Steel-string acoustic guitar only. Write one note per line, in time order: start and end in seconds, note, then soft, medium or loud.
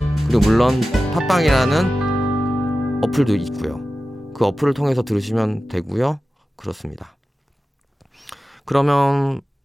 0.00 0.40 D3 medium
0.41 0.66 D3 medium
0.41 0.67 G3 medium
0.41 0.67 B3 medium
0.41 0.66 G4 medium
0.67 0.94 B3 soft
0.67 0.93 G4 medium
0.93 1.47 G2 medium
0.93 1.48 B2 medium
0.93 1.49 D3 medium
0.93 1.49 G3 medium
0.93 1.50 B3 medium
0.97 1.51 G4 medium
1.48 5.74 G2 medium
1.48 5.75 B2 medium
1.48 5.76 D3 medium
1.48 5.77 G3 medium
1.48 5.77 B3 medium
1.48 5.78 G4 medium